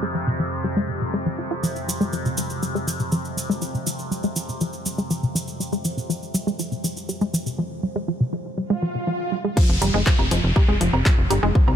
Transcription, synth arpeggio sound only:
0.03 0.06 G#3 loud
0.15 0.21 F3 medium
0.27 0.37 C3 medium
0.40 0.46 F3 medium
0.64 0.71 G3 medium
0.77 0.81 G#3 loud
0.89 0.95 C3 medium
1.02 1.11 C3 medium
1.14 1.20 G#3 medium
1.26 1.33 F3 medium
1.39 1.45 F4 medium
1.51 1.57 F4 loud
1.63 1.70 F3 medium
1.88 1.95 G3 medium
2.01 2.05 G#3 loud
2.13 2.19 F3 medium
2.26 2.35 C3 medium
2.38 2.44 F3 medium
2.63 2.69 G3 medium
2.75 2.79 G#3 loud
2.87 2.94 F3 medium
3.00 3.09 C3 medium
3.12 3.19 F3 medium
3.37 3.43 G3 medium
3.50 3.53 G#3 medium
3.62 3.68 F3 medium
3.74 3.84 C3 medium
3.87 3.93 F3 medium
4.11 4.18 G3 medium
4.24 4.28 G#3 loud
4.36 4.43 F3 medium
4.49 4.58 C3 medium
4.61 4.67 F3 medium
4.86 4.92 G3 medium
4.98 5.02 G#3 loud
5.11 5.17 F3 medium
5.23 5.32 C3 medium
5.35 5.42 F3 medium
5.60 5.67 G3 medium
5.73 5.76 G#3 loud
5.85 5.91 F3 medium
5.97 6.07 C3 medium
6.10 6.16 F3 medium
6.34 6.41 G3 medium
6.47 6.51 G#3 loud
6.59 6.66 F3 medium
6.72 6.81 C3 medium
6.84 6.90 F3 medium
7.09 7.15 G3 medium
7.21 7.25 G#3 loud
7.34 7.40 F3 medium
7.46 7.56 C3 medium
7.58 7.65 F3 medium
7.83 7.90 G3 medium
7.96 8.00 G#3 loud
8.08 8.14 F3 medium
8.21 8.30 C3 medium
8.33 8.39 F3 medium
8.58 8.64 G3 medium
8.70 8.74 G#3 loud
8.82 8.89 F3 medium
8.95 9.04 C3 medium
9.07 9.14 F3 medium
9.32 9.38 G3 medium
9.45 9.48 G#3 loud
9.57 9.63 F3 medium
9.57 9.63 F4 medium
9.82 9.88 G3 medium
9.82 9.88 G4 medium
9.94 9.98 G#3 loud
9.94 9.98 G#4 medium
10.06 10.13 F3 medium
10.06 10.13 F4 medium
10.19 10.28 C3 medium
10.19 10.28 C4 medium
10.31 10.38 F3 medium
10.31 10.38 F4 medium
10.56 10.62 G3 medium
10.56 10.62 G4 medium
10.69 10.72 G#3 loud
10.69 10.72 G#4 medium
10.81 10.87 F3 medium
10.81 10.87 F4 medium
10.93 11.03 C3 medium
10.93 11.03 C4 medium
11.06 11.12 F3 medium
11.06 11.12 F4 medium
11.30 11.37 G3 medium
11.30 11.37 G4 medium
11.43 11.47 G#3 loud
11.43 11.47 G#4 medium
11.55 11.62 F3 medium
11.55 11.62 F4 medium
11.68 11.75 C3 medium
11.68 11.75 C4 medium

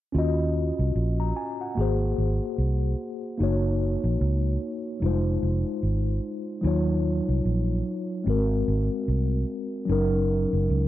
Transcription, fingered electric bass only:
0.15 0.70 D#2 medium
0.79 0.94 C2 medium
0.95 1.31 A#1 medium
1.77 2.12 G#1 medium
2.18 2.38 G#1 medium
2.58 2.94 C2 medium
3.40 3.96 F#1 medium
4.04 4.19 A#1 medium
4.21 4.56 C#2 medium
5.02 5.37 F1 loud
5.43 5.63 F1 medium
5.83 6.18 G#1 medium
6.64 7.20 D#2 loud
7.29 7.43 C2 medium
7.45 7.81 A#1 medium
8.27 8.62 G#1 medium
8.68 8.88 G#1 medium
9.08 9.43 C2 medium
9.89 10.45 F#1 loud
10.53 10.68 F#1 medium
10.70 10.87 C#2 medium

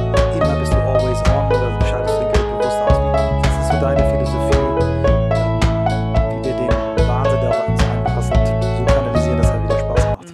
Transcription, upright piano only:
0.00 0.17 D#5 loud
0.14 0.44 C#5 loud
0.41 0.93 D#5 loud
0.95 1.48 D#5 loud
1.51 2.08 B4 loud
2.06 2.33 A4 medium
2.33 2.62 G#4 medium
2.60 2.89 B4 medium
2.87 3.17 C#5 loud
3.14 3.72 E5 loud
3.70 3.77 F#5 loud
3.96 4.48 E5 loud
4.50 4.77 G#4 medium
4.77 5.07 B4 medium
5.04 5.34 C#5 medium
5.31 5.84 E5 loud
5.86 6.13 F#5 medium
6.14 6.72 E5 loud
6.68 6.98 C#5 medium
6.97 7.26 B4 medium
7.25 7.50 C#5 loud
7.51 8.08 E5 loud
8.06 8.32 F#5 loud
8.31 8.89 E5 loud
8.87 9.13 C#5 medium
9.14 9.72 D#5 loud
9.70 9.76 C#5 medium
9.95 10.15 B4 medium

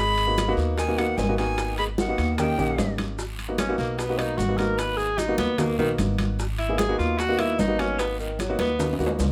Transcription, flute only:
0.00 0.54 B5 loud
0.78 0.99 G#5 medium
0.98 1.19 F#5 medium
1.17 1.37 G#5 medium
1.37 1.75 G#5 medium
1.78 1.84 B5 medium
1.99 2.36 F#5 medium
2.39 2.95 G5 medium

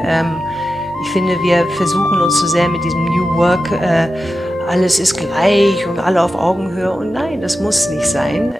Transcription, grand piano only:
0.00 0.14 F2 soft
0.00 0.14 A#3 soft
0.00 0.13 F4 soft
0.00 0.14 C5 soft
0.00 0.14 D5 soft
0.13 2.55 G1 soft
0.34 0.66 D5 soft
0.55 0.74 C5 soft
0.75 1.07 D5 soft
0.95 1.28 D4 soft
1.16 1.48 D2 soft
1.37 1.69 G4 soft
1.57 1.89 D5 soft
1.76 2.09 D4 soft
1.97 2.30 D2 soft
2.19 2.51 D4 soft
2.39 2.58 D2 soft
2.58 4.19 D#2 soft
2.78 3.10 C5 soft
2.99 3.18 A#4 soft
3.18 3.51 C5 soft
3.39 3.71 D#4 soft
3.58 3.92 D#3 soft
3.79 4.14 G4 soft
4.02 4.23 C5 soft
4.23 5.09 F2 soft
4.44 4.80 A4 soft
4.67 4.89 G4 soft
4.89 5.11 A4 soft
5.11 7.79 A#1 soft
5.35 5.71 A#4 soft
5.59 5.80 A4 soft
5.81 6.16 A#4 soft
6.05 6.39 D4 soft
6.25 6.61 F2 soft
6.48 6.84 F4 soft
6.71 7.06 A#4 soft
6.94 7.29 D4 soft
7.16 7.52 F2 soft
7.39 7.75 D4 soft
7.62 7.84 F2 soft
7.84 8.52 A#1 soft
8.05 8.40 F2 soft
8.27 8.52 D4 soft

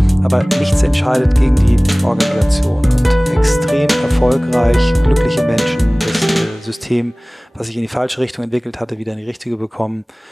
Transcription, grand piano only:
3.05 3.35 B4 loud
3.36 3.45 A4 medium
3.47 3.65 B4 medium
3.68 3.86 D5 medium
3.89 4.49 B4 medium
4.53 4.70 B4 medium
4.74 5.04 B4 loud
5.06 5.14 A4 medium
5.16 5.34 B4 medium
5.37 5.55 D5 medium
5.58 6.18 B4 medium
6.22 6.39 G4 medium

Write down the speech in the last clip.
Aber nichts entscheidet gegen die Organisation. Und extrem erfolgreich, glückliche Menschen, das äh, System, was sich in die falsche Richtung entwickelt hatte, wieder in die richtige bekommen.